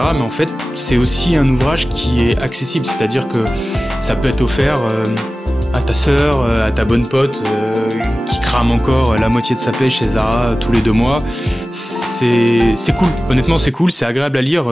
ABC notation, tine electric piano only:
X:1
M:4/4
L:1/16
Q:"Swing 16ths" 1/4=105
K:F
V:1 name="Tine electric piano"
[B,CDFA] z2 [B,CDFA]2 z [B,CDFB]2 [B,CDFG]2 z [B,CDFA]2 [B,CDFA]2 [B,CDFB] | [G,CEFA] z2 [G,CEFA]2 z [G,CEFc]2 [G,CEFG]2 [G,CEFA]3 [G,CEFA]3 | [G,CEFA] z2 [G,CEFA]2 z [G,CEFc]2 [G,CEFG]2 [G,CEFA]3 [G,CEFA]3 | [B,CDFA] z2 [B,CDFA]2 z [B,CDFB]2 [B,CDFG]2 [B,CDFA]3 [B,CDFA]3 |
[B,CDFA] z2 [B,CDFA]2 z [B,CDFB]2 [B,CDFG]2 [B,CDFA]3 [B,CDFA]3 | [G,CEFA] z2 [G,CEFA]2 z [G,CEFc]2 [G,CEFG]2 [G,CGA]3 [G,CEFA]3 |]